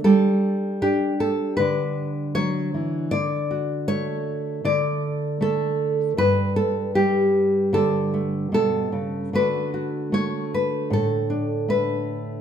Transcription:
0.00 0.81 D4 soft
0.04 2.35 G3 medium
0.04 1.19 A4 medium
0.82 3.91 D4 medium
0.82 1.97 G4 medium
1.20 1.56 A4 medium
1.57 3.08 D3 medium
1.57 2.34 B4 medium
2.35 2.74 F#3 medium
2.35 3.11 C#5 loud
2.74 3.12 E3 medium
3.11 4.63 D3 medium
3.11 3.88 D5 loud
3.51 5.41 F#4 soft
3.88 5.40 A3 medium
3.88 4.64 C#5 loud
4.64 6.13 D3 medium
4.64 6.18 D5 loud
5.41 6.20 A3 medium
5.41 6.18 A4 medium
6.17 9.29 G2 medium
6.17 6.56 B4 loud
6.56 6.95 A4 medium
6.95 9.29 G3 medium
6.95 7.73 G4 medium
7.73 8.51 D3 medium
7.73 8.53 A4 medium
8.14 9.34 A3 soft
8.52 8.92 B2 medium
8.52 9.34 A4 medium
8.92 9.33 C#3 medium
9.33 12.40 D3 medium
9.33 10.12 A3 soft
9.33 11.29 D4 soft
9.33 9.73 F#4 soft
9.33 10.13 B4 medium
9.74 12.40 F#4 soft
10.12 11.68 A3 medium
10.12 10.53 C#5 medium
10.54 10.92 B4 medium
10.90 12.40 A2 medium
10.90 11.69 A4 medium
11.30 12.40 D4 soft
11.69 12.40 A3 medium
11.69 12.40 B4 medium

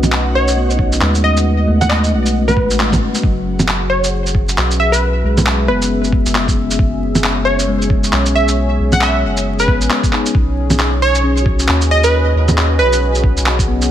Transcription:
0.00 1.00 B1 loud
0.00 3.24 F#3 medium
0.00 1.68 A3 medium
0.00 3.23 C#4 medium
0.00 3.26 C#4 medium
0.00 0.75 D#4 medium
0.00 10.35 F#4 medium
0.00 3.24 B4 medium
0.00 3.23 D#5 medium
0.00 3.25 F#5 medium
0.00 low bongo medium
0.00 shaker medium
0.12 clap loud
0.35 0.59 C#5 medium
0.48 shaker medium
0.57 1.00 B3 medium
0.70 shaker soft
0.75 1.15 D#4 medium
0.75 kick medium
0.89 1.27 F#4 medium
0.89 shaker medium
1.01 1.67 D#2 loud
1.01 1.45 G#3 medium
1.01 clap loud
1.15 shaker soft
1.24 1.34 D#5 medium
1.37 shaker medium
1.68 2.14 D#2 medium
1.68 2.11 A3 medium
1.81 1.88 F#5 medium
1.81 low bongo medium
1.81 shaker medium
1.89 2.25 D#5 medium
1.89 clap loud
2.04 shaker soft
2.13 2.56 B1 medium
2.26 shaker medium
2.48 2.79 B4 medium
2.48 low bongo soft
2.48 shaker soft
2.57 3.00 A1 medium
2.57 kick loud
2.71 shaker medium
2.80 clap loud
2.92 kick medium
2.92 low bongo medium
2.92 shaker soft
3.15 shaker medium
3.23 4.56 F#1 loud
3.23 3.66 F#3 medium
3.23 13.90 G#4 medium
3.23 kick loud
3.59 13.90 C#4 medium
3.59 low bongo medium
3.59 shaker medium
3.68 clap loud
3.90 4.14 C#5 medium
4.04 10.35 E5 medium
4.04 shaker medium
4.26 7.06 B4 medium
4.26 shaker soft
4.35 kick loud
4.49 shaker medium
4.57 5.23 B1 medium
4.57 clap loud
4.71 shaker soft
4.80 4.90 E5 medium
4.92 5.16 B4 medium
4.92 shaker medium
5.24 5.70 B1 medium
5.24 5.67 G#3 medium
5.38 low bongo medium
5.38 shaker medium
5.46 clap loud
5.68 6.26 F#1 medium
5.68 6.11 B3 medium
5.68 6.04 B4 medium
5.82 shaker medium
6.04 shaker soft
6.13 kick loud
6.26 6.78 F#1 medium
6.26 shaker medium
6.35 clap loud
6.48 kick loud
6.48 shaker soft
6.71 shaker medium
6.79 8.12 F#1 loud
6.79 kick loud
6.94 10.35 C#5 medium
7.15 low bongo medium
7.15 shaker medium
7.23 7.66 C#4 medium
7.23 clap loud
7.45 7.69 C#5 medium
7.59 shaker medium
7.68 8.11 G#3 medium
7.82 shaker soft
7.90 kick loud
8.04 shaker medium
8.13 8.78 B1 loud
8.13 clap loud
8.26 shaker soft
8.35 8.46 E5 medium
8.48 shaker medium
8.80 9.25 B1 medium
8.92 9.00 F#5 loud
8.92 low bongo medium
8.92 shaker medium
9.01 9.38 E5 medium
9.01 clap loud
9.24 9.67 F#1 medium
9.37 shaker medium
9.59 9.91 B4 medium
9.59 shaker soft
9.68 9.89 A1 medium
9.68 10.11 B3 medium
9.68 kick loud
9.81 shaker medium
9.90 clap loud
10.04 kick loud
10.04 shaker soft
10.13 10.54 D#4 medium
10.13 clap medium
10.26 shaker medium
10.35 11.67 B1 loud
10.35 kick loud
10.70 low bongo medium
10.70 shaker medium
10.79 clap loud
11.02 13.90 F#4 medium
11.02 11.25 C#5 medium
11.15 shaker medium
11.24 11.67 C#4 medium
11.24 13.90 B4 medium
11.37 shaker soft
11.42 11.82 F#4 medium
11.42 13.90 D#5 medium
11.42 kick loud
11.59 shaker medium
11.68 12.34 D#2 loud
11.68 clap loud
11.81 shaker soft
11.91 12.01 D#5 medium
12.04 12.27 B4 medium
12.04 shaker medium
12.35 12.81 D#2 medium
12.48 low bongo medium
12.48 shaker medium
12.57 clap loud
12.79 13.37 B1 medium
12.79 13.15 B4 medium
12.93 shaker medium
13.15 shaker soft
13.24 kick loud
13.37 13.89 B1 medium
13.37 shaker medium
13.46 clap loud
13.59 kick loud
13.59 shaker soft
13.68 13.90 B3 medium
13.82 shaker medium

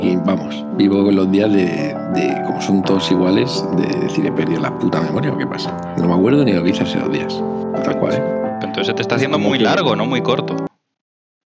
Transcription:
0.02 2.80 D2 medium
0.38 1.06 D3 soft
0.72 2.10 F#3 soft
1.08 1.77 D3 soft
1.43 2.81 A2 soft
1.78 2.48 D3 soft
1.78 1.95 C#5 soft
1.96 2.12 E5 soft
2.12 2.82 F#3 soft
2.12 2.30 F#5 medium
2.30 2.47 G5 medium
2.49 2.83 D3 soft
2.49 2.82 A5 medium
2.84 5.61 E2 medium
3.19 3.89 D3 soft
3.55 4.91 G3 medium
3.90 4.59 D3 soft
4.26 5.62 B2 soft
4.61 5.28 D3 soft
4.95 5.63 G3 soft
5.30 5.64 D3 soft
5.65 8.39 F2 medium
6.00 6.69 A3 medium
6.34 7.69 C4 medium
6.70 7.37 A3 soft
7.04 8.39 C3 medium
7.39 8.08 A3 soft
7.74 8.41 C4 medium
7.74 8.06 E5 medium
8.09 8.43 A3 soft
8.09 8.41 C5 medium
8.44 10.67 A2 medium
8.78 9.46 G3 medium
9.13 10.47 C#4 medium
9.48 10.15 G3 soft
9.82 10.67 E3 medium
10.16 10.67 G3 soft
10.50 10.67 C#4 medium

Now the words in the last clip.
qué, vamos, vivo los días de, de, como son todos iguales, de decir, he perdido la puta memoria o qué pasa. No me acuerdo ni lo que hice hace dos días. O Tal cual, ¿eh? Entonces se te está Es haciendo muy que- largo, no muy corto.